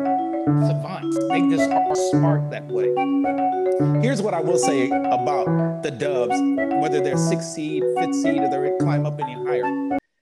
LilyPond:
<<
  \new Staff \with { instrumentName = "Flute" } { \time 3/4 \key g \lydian \tempo 4 = 108 r2 r16 fis''16 r16 e''16 | r2 r16 g''16 r16 fis''16 | r2 r16 g''16 r16 fis''16 | r2 r16 fis''16 r16 e''16 |
r2 r16 fis''16 r16 e''16 | r2 r16 a''16 r16 fis''16 | }
  \new Staff \with { instrumentName = "Marimba" } { \time 3/4 \key g \lydian fis''16 r16 d''16 r16 e''16 r8. cis''16 r8. | fis''16 r16 cis''16 r16 d''16 r8. b'16 r8. | fis''16 r16 cis''16 r16 d''16 r8. b'16 r8. | fis''16 r16 cis''16 r16 e''16 r8. b'16 r8. |
fis''16 r16 cis''16 r16 e''16 r8. b'16 r8. | fis''16 r16 cis''16 r16 d''16 r16 a''16 r16 b'16 r8. | }
  \new Staff \with { instrumentName = "Vibraphone" } { \time 3/4 \key g \lydian r16 e'16 r4 r16 e'16 r16 cis'16 r8 | r16 fis'16 r4 r16 fis'16 r16 cis'16 r8 | r16 fis'16 r4 r16 fis'16 r16 cis'16 r8 | r16 fis'16 r4 r16 fis'16 r16 cis'16 r16 e'16 |
r16 fis'16 r4 r16 fis'16 r16 cis'16 r16 e'16 | r16 fis'16 r4 r16 fis'16 r16 cis'16 r16 d'16 | }
  \new Staff \with { instrumentName = "Grand piano" } { \clef bass \time 3/4 \key g \lydian r8. d16 r4. r16 cis'16 | r8. d16 r4. r16 cis'16 | r8. d16 r4. r16 cis'16 | r8. e16 r4. r16 cis'16 |
r8. e16 r4. r16 cis'16 | r8. d16 r4. r16 cis'16 | }
>>